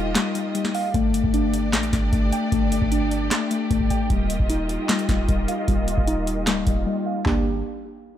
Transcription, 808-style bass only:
0.00 0.15 D#1 loud
0.94 1.23 G1 loud
1.24 1.75 G1 loud
1.73 1.92 A1 loud
1.93 2.12 G1 loud
2.13 2.32 G1 loud
2.52 2.81 G1 loud
2.82 3.29 G1 loud
3.71 3.90 G1 loud
4.10 4.39 D#1 loud
4.40 4.78 D#1 loud
5.09 5.28 D#1 loud
5.29 5.48 D#1 loud
5.68 5.96 D#1 loud
5.98 6.48 D#1 loud
6.47 6.66 D1 loud
6.67 6.86 D#1 loud
7.26 7.63 G1 loud

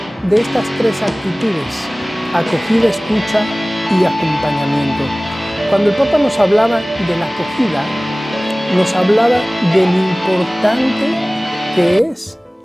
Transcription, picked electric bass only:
0.02 0.35 B0 medium
0.37 1.37 F#1 medium
1.41 2.41 B0 medium
2.46 3.15 E1 medium
3.15 3.66 A1 medium
3.85 4.10 A1 medium
4.19 4.44 A1 medium
4.54 4.79 A1 medium
4.88 5.13 A1 medium
5.23 5.48 A1 medium
5.58 5.83 A1 loud
5.92 6.42 D1 medium
6.61 6.86 D1 medium
6.95 7.21 D1 loud
7.30 7.55 D1 medium
7.64 7.89 D1 medium
7.99 8.24 D1 medium
8.33 8.58 D1 loud
8.67 9.18 A1 loud
9.37 9.63 A1 medium
9.71 9.97 A1 loud
10.06 10.32 A1 medium
10.41 10.66 A1 loud
10.76 11.01 A1 medium
11.10 11.35 C#1 loud
11.45 11.95 D1 medium

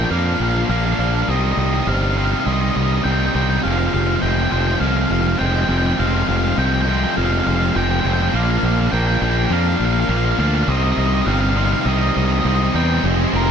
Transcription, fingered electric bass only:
0.10 0.33 F2 medium
0.40 0.63 A#1 medium
0.69 0.92 A#1 medium
0.99 1.22 A#1 medium
1.28 1.51 C2 medium
1.57 1.80 C2 medium
1.87 2.33 G1 medium
2.46 2.69 C2 medium
2.76 2.99 C2 medium
3.05 3.28 C2 medium
3.35 3.57 C2 medium
3.65 3.87 F1 medium
3.94 4.16 F1 medium
4.22 4.46 F1 medium
4.52 4.75 F1 medium
4.81 5.04 C2 medium
5.10 5.33 F1 medium
5.41 5.63 F1 medium
5.69 5.92 F1 medium
5.99 6.22 F1 medium
6.28 6.51 F1 medium
6.57 7.04 C2 medium
7.17 7.40 F1 medium
7.46 7.69 F1 medium
7.76 7.99 F1 medium
8.05 8.28 F1 medium
8.33 8.57 A#1 medium
8.63 8.86 A#1 medium
8.92 9.16 A#1 medium
9.21 9.45 A#1 medium
9.50 9.74 F2 medium
9.80 10.03 A#1 medium
10.09 10.32 A#1 medium
10.38 10.62 D2 medium
10.68 10.91 C2 loud
10.97 11.21 C2 medium
11.26 11.73 G1 medium
11.85 12.09 C2 medium
12.16 12.39 C2 medium
12.45 12.68 C2 medium
12.74 12.97 E2 medium
13.03 13.24 F1 medium
13.33 13.50 F1 medium

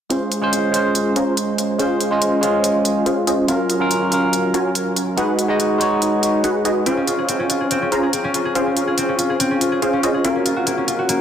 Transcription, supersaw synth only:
0.10 1.14 C#4 medium
0.10 1.14 F4 medium
0.10 1.14 G#4 medium
0.10 1.14 C5 medium
0.10 1.14 F5 medium
1.16 1.34 C#4 loud
1.16 1.34 F4 medium
1.16 1.34 G#4 medium
1.16 1.34 C5 medium
1.16 1.34 A#5 loud
1.79 3.04 C#4 medium
1.79 3.04 F4 medium
1.79 3.04 G#4 medium
1.79 3.04 C5 medium
1.79 3.04 F5 loud
3.06 3.25 C#4 medium
3.06 3.25 F4 medium
3.06 3.25 G#4 medium
3.06 3.25 C5 medium
3.06 3.25 F5 loud
3.27 3.46 C#4 medium
3.27 3.46 F4 medium
3.27 3.46 G#4 medium
3.27 3.46 C5 medium
3.27 3.46 D#5 medium
3.48 4.52 C#4 medium
3.48 4.52 F4 medium
3.48 4.52 F#4 medium
3.48 4.52 A#4 medium
3.48 4.52 F5 medium
4.54 4.72 C#4 loud
4.54 4.72 F4 medium
4.54 4.72 F#4 medium
4.54 4.72 A#4 medium
4.54 4.72 G#5 loud
5.18 6.42 D#4 medium
5.18 6.42 F#4 medium
5.18 6.42 G#4 medium
5.18 6.42 B4 medium
5.18 6.42 F#5 loud
6.44 6.63 D#4 medium
6.44 6.63 F#4 medium
6.44 6.63 G#4 medium
6.44 6.63 B4 medium
6.44 6.63 F#5 loud
6.65 6.84 D#4 medium
6.65 6.84 F#4 medium
6.65 6.84 G#4 medium
6.65 6.84 B4 medium
6.65 6.84 D#5 medium
6.86 7.90 C#4 medium
6.86 7.90 F4 medium
6.86 7.90 G#4 medium
6.86 7.90 C5 medium
6.86 7.90 F5 medium
7.92 8.10 C#4 loud
7.92 8.10 F4 medium
7.92 8.10 G#4 medium
7.92 8.10 C5 medium
7.92 8.10 A#5 loud
8.55 9.80 C#4 medium
8.55 9.80 F4 medium
8.55 9.80 G#4 medium
8.55 9.80 C5 medium
8.55 9.80 F5 loud
9.82 10.01 C#4 loud
9.82 10.01 F4 medium
9.82 10.01 G#4 medium
9.82 10.01 C5 medium
9.82 10.01 F5 loud
10.03 10.22 C#4 medium
10.03 10.22 F4 medium
10.03 10.22 G#4 medium
10.03 10.22 C5 medium
10.03 10.22 D#5 medium
10.25 11.20 C#4 medium
10.25 11.20 F4 medium
10.25 11.20 F#4 medium
10.25 11.20 A#4 medium
10.25 11.20 F5 medium

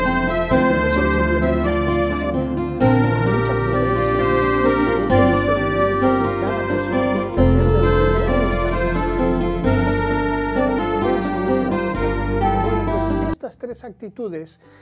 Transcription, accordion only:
0.00 0.31 C5 loud
0.29 0.51 E5 loud
0.50 1.45 C5 loud
1.42 1.65 E5 medium
1.64 2.30 D5 medium
2.80 3.75 A#4 medium
3.73 4.20 D5 medium
4.19 4.66 C5 loud
4.65 4.97 A#4 medium
5.11 6.04 D5 loud
6.02 6.48 A#4 medium
6.47 6.94 C5 medium
6.91 7.23 D5 medium
7.82 8.17 C5 medium
8.15 8.28 E5 medium
8.26 8.74 D5 loud
8.72 8.96 C5 medium
8.95 9.38 A4 medium
9.64 10.58 A#4 medium
10.56 10.68 D5 medium
10.68 10.78 A#4 medium
10.78 11.02 A4 medium
11.02 11.68 G4 medium
11.72 11.93 C5 medium
11.94 12.42 A#4 medium
12.42 12.89 A4 medium
12.88 13.34 G4 medium

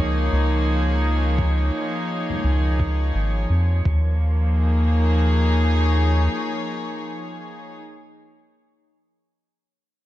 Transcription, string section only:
0.00 3.84 F3 medium
0.00 3.85 A#3 medium
0.00 3.85 D#4 medium
0.00 3.85 G#4 medium
0.00 3.85 C#5 medium
3.86 7.53 F3 medium
3.98 7.65 A#3 medium
4.45 7.79 D#4 medium
4.53 7.79 G#4 medium
4.65 7.80 C#5 medium

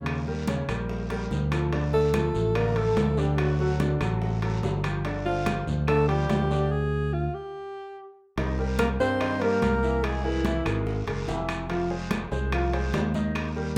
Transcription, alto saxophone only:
1.93 2.57 A4 loud
2.56 2.78 A#4 loud
2.76 3.20 A4 loud
3.18 3.40 G4 medium
3.38 3.59 F#4 medium
3.59 3.98 F#4 medium
5.26 5.64 F4 medium
5.88 6.08 A4 loud
6.08 6.73 G4 loud
6.71 7.15 G#4 loud
7.13 7.36 F4 medium
7.34 8.17 G4 medium
8.79 8.88 A#4 loud
9.00 9.43 C5 loud
9.41 10.05 A#4 loud
10.04 10.26 G#4 medium
10.24 10.87 E4 medium

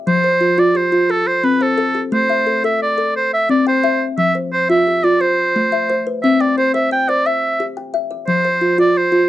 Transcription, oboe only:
0.08 0.61 C5 loud
0.59 0.78 D5 medium
0.76 1.12 C5 medium
1.10 1.28 A4 medium
1.27 1.46 C5 medium
1.44 1.63 B4 medium
1.62 2.00 A4 medium
2.13 2.61 C5 loud
2.65 2.80 E5 medium
2.82 3.14 D5 medium
3.16 3.32 C5 medium
3.33 3.49 E5 loud
3.50 3.66 D5 medium
3.68 4.03 C5 medium
4.18 4.34 E5 loud
4.53 4.68 C5 loud
4.70 5.05 E5 medium
5.04 5.22 D5 medium
5.21 6.06 C5 medium
6.23 6.42 E5 loud
6.41 6.57 D5 medium
6.57 6.73 C5 loud
6.74 6.90 E5 medium
6.92 7.10 G5 medium
7.09 7.28 D5 loud
7.26 7.64 E5 medium
8.28 8.75 C5 loud
8.80 8.99 D5 medium
8.97 9.28 C5 medium

